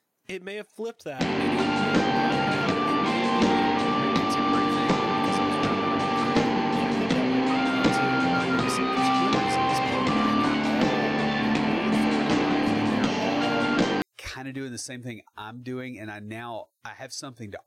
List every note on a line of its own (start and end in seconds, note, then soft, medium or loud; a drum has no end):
1.21 1.85 G1 medium
1.21 4.15 G2 medium
1.21 2.32 D3 medium
1.21 1.95 G3 medium
1.21 1.96 A#3 loud
1.21 1.97 D4 medium
1.21 1.98 G4 loud
1.21 kick loud
1.21 closed hi-hat medium
1.59 1.97 F5 loud
1.59 closed hi-hat medium
1.76 closed hi-hat medium
1.94 2.27 G1 medium
1.94 2.65 G2 medium
1.94 2.67 D3 medium
1.94 2.33 G3 medium
1.94 2.32 A#3 medium
1.94 2.31 D4 medium
1.94 2.33 G5 loud
1.94 kick loud
1.94 snare loud
1.94 closed hi-hat medium
1.98 2.30 G4 medium
2.30 2.63 C2 medium
2.30 3.07 G3 medium
2.30 3.06 A#3 medium
2.30 3.04 D4 medium
2.30 3.03 G4 medium
2.30 2.66 F5 medium
2.30 closed hi-hat medium
2.51 closed hi-hat medium
2.66 3.32 G1 medium
2.66 3.38 G2 medium
2.66 3.04 D3 medium
2.66 3.02 G3 medium
2.66 3.06 D5 medium
2.66 kick loud
2.66 closed hi-hat medium
3.03 3.40 D3 medium
3.03 3.42 G3 medium
3.03 3.43 A#3 medium
3.03 3.42 D4 medium
3.03 3.44 G4 medium
3.03 3.42 C5 medium
3.03 closed hi-hat medium
3.07 3.42 G3 medium
3.24 closed hi-hat medium
3.39 3.74 G1 medium
3.39 4.12 G2 medium
3.39 4.13 D3 medium
3.39 4.16 G3 medium
3.39 4.16 A#3 medium
3.39 3.80 A#4 medium
3.39 kick loud
3.39 snare loud
3.39 closed hi-hat medium
3.44 4.16 D4 medium
3.44 4.17 G4 medium
3.76 4.11 F1 medium
3.76 4.12 D5 medium
3.76 closed hi-hat medium
4.13 4.48 G1 loud
4.13 5.26 G2 medium
4.13 5.27 D3 loud
4.13 4.88 G3 medium
4.13 4.89 A#3 loud
4.13 6.32 D5 medium
4.13 kick loud
4.13 closed hi-hat medium
4.17 4.89 D4 loud
4.17 4.90 G4 loud
4.53 4.85 G1 medium
4.53 closed hi-hat medium
4.71 closed hi-hat medium
4.88 5.21 G1 medium
4.88 5.61 G2 medium
4.88 5.62 D3 medium
4.88 5.29 G3 medium
4.88 5.28 A#3 medium
4.88 5.27 D4 medium
4.88 5.26 G4 loud
4.88 kick loud
4.88 snare loud
4.88 closed hi-hat medium
5.26 5.59 G1 medium
5.26 6.00 G3 medium
5.26 5.99 A#3 medium
5.26 5.98 D4 medium
5.26 5.97 G4 medium
5.26 closed hi-hat medium
5.62 5.95 G1 loud
5.62 6.35 G2 medium
5.62 5.99 D3 medium
5.62 5.97 G3 loud
5.62 kick loud
5.62 closed hi-hat medium
5.98 6.33 G1 medium
5.98 6.37 D3 medium
5.98 6.35 G3 medium
5.98 6.36 A#3 medium
5.98 6.37 D4 medium
5.98 6.38 G4 medium
5.98 closed hi-hat medium
6.17 closed hi-hat medium
6.35 6.69 G1 medium
6.35 7.09 G2 medium
6.35 7.09 D3 medium
6.35 7.09 G3 medium
6.35 7.09 A#3 medium
6.35 7.09 D4 medium
6.35 7.10 G4 medium
6.35 kick loud
6.35 snare loud
6.35 closed hi-hat medium
6.73 7.10 G1 medium
6.73 closed hi-hat medium
6.92 closed hi-hat medium
7.09 7.74 C2 loud
7.09 8.22 C3 medium
7.09 7.83 D#3 loud
7.09 7.85 G3 loud
7.09 7.86 C4 loud
7.09 7.86 G4 loud
7.09 kick loud
7.09 closed hi-hat medium
7.46 8.56 F5 medium
7.46 closed hi-hat medium
7.65 closed hi-hat medium
7.84 8.17 C2 medium
7.84 8.58 C3 medium
7.84 8.59 D#3 medium
7.84 8.23 G3 loud
7.84 8.23 C4 medium
7.84 8.21 G4 medium
7.84 kick loud
7.84 snare loud
7.84 closed hi-hat medium
8.20 8.55 F2 medium
8.20 8.96 C4 medium
8.20 8.94 G4 medium
8.20 closed hi-hat medium
8.24 8.96 G3 medium
8.40 closed hi-hat medium
8.59 9.23 C2 loud
8.59 9.30 C3 medium
8.59 8.97 G3 loud
8.59 8.95 C4 loud
8.59 8.94 D#5 medium
8.59 kick loud
8.59 closed hi-hat medium
8.95 9.32 G3 medium
8.95 9.33 C4 medium
8.95 9.33 G4 medium
8.95 9.34 D5 medium
8.95 closed hi-hat medium
9.14 closed hi-hat medium
9.31 9.65 C2 medium
9.31 10.04 C3 medium
9.31 10.04 D#3 medium
9.31 10.05 G3 medium
9.31 10.07 C4 medium
9.31 10.06 G4 medium
9.31 9.72 C5 medium
9.31 kick loud
9.31 snare loud
9.31 closed hi-hat medium
9.69 10.02 C2 medium
9.69 10.10 C5 medium
9.69 closed hi-hat medium
10.06 10.39 D2 loud
10.06 10.80 D3 loud
10.06 10.81 A3 medium
10.06 10.82 C4 loud
10.06 10.82 D4 loud
10.06 10.82 F#4 medium
10.06 10.45 D5 loud
10.06 kick loud
10.06 closed hi-hat medium
10.43 10.76 D2 loud
10.43 10.80 F#5 medium
10.43 closed hi-hat medium
10.63 closed hi-hat medium
10.81 11.13 D2 medium
10.81 11.56 D3 medium
10.81 11.21 A3 medium
10.81 11.20 C4 medium
10.81 11.57 D4 medium
10.81 11.18 F#4 medium
10.81 11.51 A5 loud
10.81 kick loud
10.81 snare loud
10.81 closed hi-hat medium
11.18 11.50 D2 medium
11.18 11.95 A3 medium
11.18 11.94 C4 medium
11.18 11.92 F#4 medium
11.18 closed hi-hat medium
11.54 11.88 D2 medium
11.54 12.28 D3 medium
11.54 11.94 A3 medium
11.54 11.91 D4 loud
11.54 kick loud
11.54 closed hi-hat medium
11.91 12.24 D2 loud
11.91 12.29 A3 medium
11.91 12.30 C4 medium
11.91 12.31 D4 medium
11.91 12.30 F#4 medium
11.91 closed hi-hat medium
12.11 closed hi-hat medium
12.29 12.62 D2 medium
12.29 13.02 D3 medium
12.29 13.05 A3 medium
12.29 13.05 C4 medium
12.29 14.02 D4 medium
12.29 13.03 F#4 medium
12.29 kick loud
12.29 snare loud
12.29 closed hi-hat medium
12.49 snare soft
12.66 12.98 A1 medium
12.66 closed hi-hat medium
12.86 closed hi-hat medium
13.03 13.68 G1 loud
13.03 14.02 G2 medium
13.03 14.02 D3 loud
13.03 13.78 G3 loud
13.03 13.79 A#3 loud
13.03 13.79 D4 loud
13.03 13.80 G4 loud
13.03 kick loud
13.03 crash medium
13.41 13.79 F5 loud
13.41 closed hi-hat medium
13.60 closed hi-hat medium
13.77 14.02 G1 medium
13.77 14.02 G2 medium
13.77 14.02 D3 medium
13.77 14.02 G3 medium
13.77 14.02 A#3 medium
13.77 14.02 D4 medium
13.77 14.02 G4 medium
13.77 14.02 G5 medium
13.77 kick loud
13.77 snare loud
13.77 closed hi-hat medium